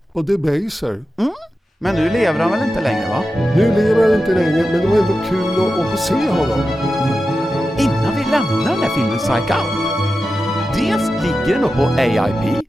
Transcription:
1.84 A1 A2 E3 C#4 E4 A4 C#5 E5 A6
2.10 A2 E3 E4 A4 C#5
2.35 A2 E3 E4 A4 C#5 A5
2.59 A2 E3 E4 A4 C#5
2.84 A2 E3 E4 A4 C#5 F#5
3.10 A2 E3 E4 A4 C#5
3.22 E5
3.34 E1 E2 E3 B3 E4 G#4 B4 D5 G#6
3.59 E2 E3 E4 G#4 B4
3.71 C#5
3.84 E2 E3 E4 G#4 B4 D5
4.10 E2 E3 E4 G#4 B4
4.33 E2 E3 E4 G#4 B4 E5
4.58 E2 E3 E4 G#4 B4
4.82 A1 A2 E3 C#4 E4 A4 C#5 A5 E6
5.08 A2 E3 E4 A4 C#5
5.32 A2 E3 E4 A4 C#5 C#6
5.56 A2 E3 E4 A4 C#5
5.79 A2 E3 E4 A4 C#5 A5
6.05 A2 E3 E4 A4 C#5
6.20 G#5
6.29 C#2 C#3 E3 E4 A4 C#5 F#5
6.54 C#3 E3 E4 A4 C#5
6.67 E5
6.78 C#3 E3 E4 A4 C#5 G#5
7.02 C#3 E3 E4 A4 C#5
7.27 C#3 E3 E4 A4 C#5 A5
7.51 C#3 E3 E4 A4 C#5
7.75 A1 A2 E3 C#4 E4 A4 C#5 A5 E6
7.99 A2 E3 E4 A4 C#5
8.24 A2 E3 C#4 E4 A4 C#5 C#6 E6
8.48 A2 E3 E4 A4 C#5
8.61 E6
8.72 A2 E3 C#4 E4 A4 C#5 C#6 E6
8.97 A2 E3 E4 A4 C#5
9.10 D6
9.21 G#1 G#2 E3 D4 E4 B4 D5 C#6 E6
9.47 G#2 E3 E4 B4 D5
9.72 G#2 E3 E4 B4 D5
9.97 G#2 E3 E4 B4 D5
10.21 G#2 E3 D4 E4 B4 D5 B5 E6
10.46 G#2 E3 E4 B4 D5
10.60 G#5
10.71 A1 A2 E3 C#4 E4 A4 C#5 E5 E6
11.21 D2 F#3 B3 D4 B4 D5 B5 F#6
11.47 C#5
11.62 A5
11.72 E1 E2 E3 B3 E4 B4 G#5 E6
12.13 G#5
12.25 A1 A2 E3 C#4 E4 A4 C#5 A5 E6

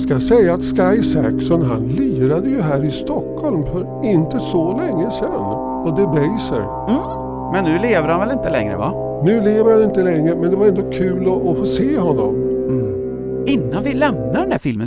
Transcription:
Already playing: C2 C3 C4 D#4 G#4 D#5
9.31 B3
9.58 E4
12.56 G4
13.91 D5

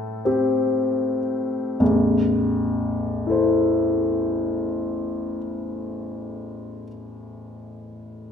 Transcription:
Already playing: A2 A3 A4 E5 A5
0.25 C4 G4
1.80 A1 E2
3.27 E4 A4
3.31 C5

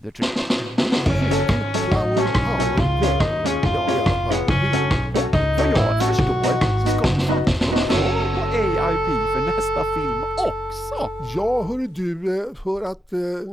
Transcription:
0.21 snare
0.36 snare
0.50 snare
0.78 snare
0.91 B3, snare
1.06 F#1 C#4, kick, crash
1.30 F#3 A3 C#4 F#4 A4 C#5, closed hi-hat
1.49 G#1, kick, cross-stick
1.74 F#3 A3 C#4 F#4 A4 C#5, closed hi-hat
1.92 A1 D#4 A4 C#5, kick
2.16 F#3 A3 C#4 F#4 A4 C#5, closed hi-hat
2.25 cross-stick
2.34 B1, kick, cross-stick
2.59 F#3 A3 C#4 F#4 A4 C#5, closed hi-hat
2.78 C#2 F4, kick
3.02 G#3 C#4 F4 G#4 C#5, closed hi-hat
3.20 D#2 D#4, kick, cross-stick
3.45 G#3 C#4 F4 G#4 C#5, closed hi-hat
3.63 F2 F4, kick
3.87 G#3 C#4 F4 G#4 C#5, closed hi-hat
4.06 F1, kick, cross-stick
4.30 G#3 B3 C#4 F4 G#4 C#5, closed hi-hat
4.48 F#1 C#4, kick
4.73 A3 C#4 F#4 A4 C#5, closed hi-hat
4.91 B1, kick, cross-stick
5.14 A3 C#4 F#4 A4 C#5, closed hi-hat
5.33 C#2 D#4 A4 C#5, kick
5.57 A3 C#4 F#4 A4 C#5, closed hi-hat
5.75 A1 E4, kick, cross-stick
6.00 A3 C#4 F#4 A4 C#5, closed hi-hat
6.19 B1, kick
6.43 B3 D#4 F#4 B4 D#5, closed hi-hat
6.61 G#1, kick, cross-stick
6.86 B3 D#4 F#4 B4 D#5, closed hi-hat
7.04 F#1, kick, snare
7.18 snare
7.28 B3 D#4 F#4 B4 D#5
7.46 E1, kick, snare
7.61 snare
7.71 B3 D#4 F#4 B4 D#5
7.76 snare
7.88 F#1 A3 C#4 F#4 A4 C#5, snare, crash
7.93 A4

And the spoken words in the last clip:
The Trip. Mm, en riktig flower power girl. Ja, i alla fall på film. Och vad jag förstår så ska vi faktiskt vara kvar på AIP för nästa film också! Ja, hörru du, eh, för att eh,